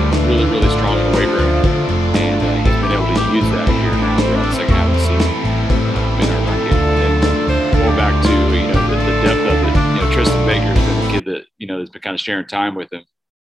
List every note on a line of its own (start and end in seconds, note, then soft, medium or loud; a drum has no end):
0.00 0.46 D2 loud
0.00 0.10 D3 medium
0.00 2.61 D3 medium
0.00 0.15 G3 loud
0.00 0.11 A3 medium
0.00 2.61 A3 medium
0.00 0.10 D4 medium
0.00 2.61 D4 medium
0.00 0.11 F4 loud
0.10 0.36 D3 medium
0.10 0.64 E3 loud
0.10 0.37 A3 loud
0.10 0.51 D4 medium
0.10 0.38 D4 medium
0.10 0.51 E4 medium
0.10 0.38 F4 medium
0.10 0.52 A4 medium
0.10 snare loud
0.10 crash medium
0.38 0.61 D3 medium
0.38 0.63 A3 medium
0.38 0.63 D4 medium
0.38 0.64 F4 loud
0.38 crash medium
0.62 1.22 A1 loud
0.62 0.91 D3 loud
0.62 0.87 D3 loud
0.62 0.88 A3 loud
0.62 1.03 D4 medium
0.62 0.88 D4 loud
0.62 1.02 E4 medium
0.62 1.02 F4 medium
0.62 0.88 F4 loud
0.62 1.02 A4 loud
0.62 kick loud
0.62 crash medium
0.87 1.12 D3 medium
0.87 2.37 F3 loud
0.87 1.13 A3 medium
0.87 1.13 D4 loud
0.87 1.13 F4 loud
0.87 crash medium
1.13 1.37 D3 medium
1.13 1.39 A3 medium
1.13 1.38 D4 medium
1.13 1.54 D4 medium
1.13 1.54 E4 medium
1.13 1.39 F4 medium
1.13 1.54 F4 medium
1.13 1.54 A4 medium
1.13 snare loud
1.13 crash medium
1.38 1.58 D2 medium
1.38 1.62 D3 medium
1.38 1.64 A3 loud
1.38 1.63 D4 medium
1.38 1.64 F4 medium
1.38 crash medium
1.63 1.83 D3 loud
1.63 1.88 D3 loud
1.63 1.90 A3 loud
1.63 1.89 D4 loud
1.63 2.05 D4 loud
1.63 2.04 E4 medium
1.63 2.04 F4 medium
1.63 1.90 F4 loud
1.63 2.05 A4 loud
1.63 kick loud
1.63 crash medium
1.88 2.11 F1 medium
1.88 2.13 D3 medium
1.88 2.15 A3 medium
1.88 2.14 D4 medium
1.88 2.14 F4 loud
1.88 crash medium
2.14 2.37 G1 medium
2.14 2.38 D3 medium
2.14 2.40 A3 medium
2.14 2.39 D4 medium
2.14 2.56 D4 medium
2.14 2.55 E4 medium
2.14 2.55 F4 medium
2.14 2.40 F4 loud
2.14 2.55 A4 loud
2.14 snare loud
2.14 crash medium
2.40 2.63 A1 medium
2.40 2.63 D3 medium
2.40 2.65 A3 medium
2.40 2.64 D4 medium
2.40 2.64 F4 medium
2.40 crash medium
2.64 3.26 A1 medium
2.64 2.90 A2 loud
2.64 2.90 E3 loud
2.64 6.67 G3 medium
2.64 6.66 A3 medium
2.64 2.91 A3 loud
2.64 6.66 C4 medium
2.64 3.06 C4 medium
2.64 2.91 C4 loud
2.64 6.66 E4 medium
2.64 3.06 E4 medium
2.64 2.92 E4 loud
2.64 3.06 G4 medium
2.64 2.82 A4 loud
2.64 3.06 A4 loud
2.64 kick loud
2.64 crash medium
2.83 3.01 G4 loud
2.90 3.15 A2 medium
2.90 3.16 E3 medium
2.90 3.16 A3 medium
2.90 3.17 C4 loud
2.90 3.17 E4 loud
2.90 crash medium
3.00 3.16 E4 loud
3.15 3.40 A2 medium
3.15 3.40 E3 medium
3.15 3.41 A3 medium
3.15 3.56 C4 medium
3.15 3.41 C4 medium
3.15 3.57 E4 medium
3.15 3.41 E4 medium
3.15 3.56 G4 medium
3.15 3.33 G4 loud
3.15 3.56 A4 medium
3.15 snare loud
3.15 crash medium
3.35 3.52 E4 medium
3.40 3.51 A1 medium
3.40 3.65 A2 medium
3.40 3.67 E3 medium
3.40 3.67 A3 medium
3.40 3.67 C4 medium
3.40 3.68 E4 medium
3.40 crash medium
3.51 3.67 D4 medium
3.66 3.87 A1 loud
3.66 3.91 A2 loud
3.66 3.92 E3 loud
3.66 3.93 A3 loud
3.66 4.07 C4 medium
3.66 3.92 C4 loud
3.66 4.07 E4 medium
3.66 3.93 E4 loud
3.66 3.87 E4 loud
3.66 4.08 G4 medium
3.66 4.07 A4 medium
3.66 kick loud
3.66 crash medium
3.86 4.01 D#4 medium
3.92 4.52 A1 loud
3.92 4.16 A2 medium
3.92 4.17 E3 medium
3.92 4.18 A3 medium
3.92 4.17 C4 loud
3.92 4.18 E4 loud
3.92 crash medium
4.02 4.22 D4 loud
4.17 4.41 A2 medium
4.17 4.43 E3 loud
4.17 4.43 A3 medium
4.17 4.58 C4 medium
4.17 4.43 C4 medium
4.17 4.37 C4 loud
4.17 4.58 E4 medium
4.17 4.44 E4 medium
4.17 4.58 G4 medium
4.17 4.58 A4 medium
4.17 snare loud
4.17 crash medium
4.36 4.55 D4 loud
4.43 4.66 A2 medium
4.43 4.68 E3 medium
4.43 4.69 A3 loud
4.43 4.69 C4 medium
4.43 4.70 E4 loud
4.43 crash medium
4.54 4.69 C4 medium
4.68 5.28 E2 loud
4.68 4.91 A2 medium
4.68 4.92 E3 loud
4.68 4.93 A3 loud
4.68 4.89 A3 loud
4.68 5.09 C4 medium
4.68 4.92 C4 loud
4.68 5.09 E4 medium
4.68 4.93 E4 loud
4.68 5.09 G4 medium
4.68 5.09 A4 loud
4.68 kick loud
4.68 crash medium
4.88 5.07 C4 medium
4.92 5.16 A2 loud
4.92 5.18 E3 medium
4.92 5.18 A3 medium
4.92 5.18 C4 medium
4.92 5.19 E4 medium
4.92 crash medium
5.05 5.28 A3 loud
5.18 5.43 A2 medium
5.18 5.45 E3 medium
5.18 5.45 A3 loud
5.18 5.44 C4 medium
5.18 5.60 C4 medium
5.18 5.46 E4 loud
5.18 5.60 E4 medium
5.18 5.60 G4 medium
5.18 5.60 A4 medium
5.18 snare loud
5.18 crash medium
5.44 5.64 A1 loud
5.44 5.68 A2 medium
5.44 5.69 E3 medium
5.44 5.70 A3 medium
5.44 5.70 C4 medium
5.44 5.71 E4 loud
5.44 crash medium
5.69 5.94 A2 loud
5.69 5.90 A2 loud
5.69 5.95 E3 loud
5.69 5.96 A3 loud
5.69 6.10 C4 medium
5.69 5.95 C4 loud
5.69 6.10 E4 medium
5.69 5.96 E4 loud
5.69 6.10 G4 medium
5.69 6.10 A4 loud
5.69 kick loud
5.69 crash medium
5.95 6.55 A1 loud
5.95 6.18 A2 medium
5.95 6.20 E3 medium
5.95 6.20 A3 medium
5.95 6.20 C4 loud
5.95 6.21 E4 medium
5.95 crash medium
6.19 6.43 A2 medium
6.19 6.45 E3 medium
6.19 6.45 A3 medium
6.19 6.60 C4 medium
6.19 6.45 C4 medium
6.19 6.60 E4 medium
6.19 6.46 E4 medium
6.19 6.60 G4 medium
6.19 6.60 A4 medium
6.19 snare loud
6.19 crash medium
6.45 6.69 A2 medium
6.45 6.69 E3 medium
6.45 6.70 A3 medium
6.45 6.70 C4 medium
6.45 6.71 E4 medium
6.45 7.45 A4 loud
6.45 crash medium
6.70 7.32 D2 loud
6.70 6.94 D3 loud
6.70 10.72 F3 medium
6.70 6.95 A3 loud
6.70 10.71 A3 medium
6.70 6.95 D4 loud
6.70 10.71 D4 medium
6.70 7.12 D4 medium
6.70 7.12 E4 medium
6.70 6.95 F4 loud
6.70 7.11 F4 medium
6.70 7.12 A4 loud
6.70 kick loud
6.70 crash medium
6.95 7.20 D3 medium
6.95 7.21 A3 medium
6.95 7.21 D4 loud
6.95 7.21 F4 medium
6.95 crash medium
7.20 7.46 D3 medium
7.20 7.46 A3 medium
7.20 7.46 D4 medium
7.20 7.62 D4 medium
7.20 7.63 E4 medium
7.20 7.48 F4 loud
7.20 7.63 F4 medium
7.20 7.63 A4 medium
7.20 snare loud
7.20 crash medium
7.46 7.57 D2 medium
7.46 7.71 D3 medium
7.46 7.72 A3 medium
7.46 7.72 D4 loud
7.46 7.72 F4 medium
7.46 7.75 C5 medium
7.46 crash medium
7.72 7.93 D2 loud
7.72 7.96 D3 loud
7.72 7.97 A3 loud
7.72 8.12 D4 medium
7.72 7.97 D4 loud
7.72 8.12 E4 medium
7.72 8.12 F4 medium
7.72 7.98 F4 loud
7.72 8.12 A4 medium
7.72 7.90 A4 loud
7.72 kick loud
7.72 crash medium
7.88 8.23 G4 medium
7.97 8.58 D2 loud
7.97 8.21 D3 medium
7.97 8.23 A3 loud
7.97 8.22 D4 medium
7.97 8.23 F4 loud
7.97 crash medium
8.22 8.47 D3 medium
8.22 8.48 A3 medium
8.22 8.63 D4 medium
8.22 8.47 D4 loud
8.22 8.63 E4 medium
8.22 8.63 F4 medium
8.22 8.48 F4 medium
8.22 8.48 F4 loud
8.22 8.63 A4 medium
8.22 snare loud
8.22 crash medium
8.48 8.71 D3 medium
8.48 8.71 A3 medium
8.48 8.72 D4 medium
8.48 8.72 F4 medium
8.48 crash medium
8.72 9.33 A1 medium
8.72 8.96 D3 loud
8.72 8.98 A3 loud
8.72 9.13 D4 medium
8.72 8.98 D4 loud
8.72 9.13 E4 medium
8.72 9.13 F4 medium
8.72 8.98 F4 loud
8.72 8.86 G4 loud
8.72 9.13 A4 medium
8.72 kick loud
8.72 crash medium
8.88 9.65 A4 loud
8.97 9.22 D3 medium
8.97 9.22 A3 medium
8.97 9.22 D4 medium
8.97 9.23 F4 loud
8.97 crash medium
9.22 9.46 D3 medium
9.22 9.47 A3 medium
9.22 9.64 D4 medium
9.22 9.47 D4 medium
9.22 9.63 E4 medium
9.22 9.64 F4 medium
9.22 9.48 F4 medium
9.22 9.64 A4 medium
9.22 snare loud
9.22 crash medium
9.47 9.69 D2 medium
9.47 9.71 D3 medium
9.47 9.72 A3 medium
9.47 9.72 D4 loud
9.47 9.73 F4 loud
9.47 crash medium
9.64 9.75 E4 loud
9.72 9.98 D3 loud
9.72 9.95 D3 loud
9.72 9.98 A3 loud
9.72 9.99 D4 loud
9.72 10.15 D4 medium
9.72 10.00 D4 loud
9.72 10.15 E4 medium
9.72 9.99 F4 loud
9.72 10.15 F4 medium
9.72 10.15 A4 medium
9.72 kick loud
9.72 crash medium
9.99 10.23 C2 medium
9.99 10.22 D3 medium
9.99 10.22 A3 loud
9.99 10.74 A3 loud
9.99 10.23 D4 loud
9.99 10.23 F4 medium
9.99 crash medium
10.23 10.49 B1 medium
10.23 10.46 D3 medium
10.23 10.48 A3 medium
10.23 10.65 D4 medium
10.23 10.48 D4 medium
10.23 10.65 E4 medium
10.23 10.65 F4 medium
10.23 10.48 F4 medium
10.23 10.65 A4 medium
10.23 snare loud
10.23 crash loud
10.48 10.73 A1 medium
10.48 10.72 D3 medium
10.48 10.73 A3 medium
10.48 10.73 D4 medium
10.48 10.73 F4 medium
10.48 crash medium
10.74 11.20 A1 medium
10.74 10.98 A2 loud
10.74 10.99 E3 loud
10.74 11.20 G3 medium
10.74 11.00 A3 loud
10.74 11.20 A3 medium
10.74 11.20 C4 medium
10.74 11.15 C4 loud
10.74 11.00 C4 loud
10.74 11.16 E4 loud
10.74 11.00 E4 loud
10.74 11.20 E4 medium
10.74 11.16 G4 loud
10.74 11.15 A4 loud
10.74 kick loud
10.74 crash loud
10.99 11.20 A2 medium
10.99 11.20 E3 medium
10.99 11.20 A3 loud
10.99 11.20 C4 loud
10.99 11.20 E4 medium
10.99 open hi-hat medium
11.03 snare soft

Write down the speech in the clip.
really, really strong in the weight room, and uh, he's been able to use that here now throughout the second half of the season um, in our run game. And then going back to you know the, the depth of it, you know Tristan Baker has been the kid that you know has been kind of sharing time with him,